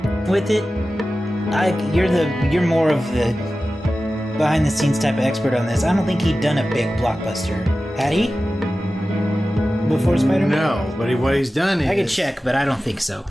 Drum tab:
SD |----r-------r---|----r-------r---|----r-------r---|
FT |o--o----o----o-o|o--o----o----o-o|o--o----o----o-o|
BD |o-------o-o-----|o-------o-o-----|o-------o-o-----|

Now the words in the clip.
with it. I you're the you're more of the behind the scenes type of expert on this. I don't think he'd done a big blockbuster. Had he? Before Spider-Man? No, but he, what he's done is I could check, but I don't think so.